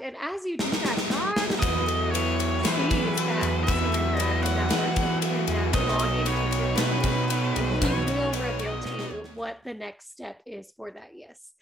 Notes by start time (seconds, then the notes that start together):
0.59 snare
0.72 snare
0.85 snare
0.97 snare
1.10 snare
1.36 snare
1.50 snare
1.59 E2 E3 F#3 B3 E4 F#4 B4 D#5, kick, ride
1.86 F#3 B3 E4 A4, ride
2.11 E3 F#3 B3 F#4 B4 C#5, ride
2.16 E4
2.39 C#5, ride
2.62 E2 E3 F#3 B4, snare, ride
2.66 E3 B3 E4 F#4
2.90 F#3 B3 E4 F#4 G#4, kick, ride
3.14 E3 F#3 B3 E4 F#4 A4, ride
3.41 E2 G#4, ride
3.63 E2 E3 F#3 B4 E5
3.68 E2 B3 E4 F#4, kick, ride
3.92 F#3 B3 E4 A4, ride
4.15 E3 F#3 B3 B4 D#5
4.20 E4 F#4, ride
4.43 C#5 F#5, ride
4.68 E2 E3 F#3 B3 E4 F#4 B4, snare, ride
4.72 E3
4.94 F#3 B3 E4 F#4 G#4, kick, ride
5.21 E3 F#3 B3 E4 F#4 A4, ride
5.47 E2 G#4, ride
5.72 B1 B2 D#3 F#3 B3 D#4 F#4 B4 C#5 D#5, kick, ride
5.88 snare
5.98 F#3 B3 D#4 A4, ride
6.23 D#3 F#3 B3 D#4 F#4 B4 C#5, ride
6.28 C#5
6.51 C#5, ride
6.76 B2 D#3 F#3 B3 D#4 F#4 B4, snare, ride
6.81 C#5
7.00 F#4 G#4 C#5, kick, ride
7.06 D#4
7.28 D#3 F#3 B3 D#4 F#4 A4, ride
7.33 C#5
7.56 B1 G#4, ride
7.80 B1 B2 D#3 F#3 B3 D#4 F#4 B4 C#5, kick, ride
7.85 C#5
8.07 F#3 B3 D#4 A4, ride
8.31 D#3 F#3 B3 D#4 F#4 B4 C#5, ride
8.59 C#5 D#5, ride
8.83 B2 D#3 F#3 B3 D#4 F#4 B4 C#5, snare
8.99 snare
9.10 D#2 D#4 F#4 G#4 C#5
9.24 snare
9.35 C#2 D#3 F#3 B3 D#4 F#4 A4 C#5, snare
9.60 B1 G#4, snare
9.75 snare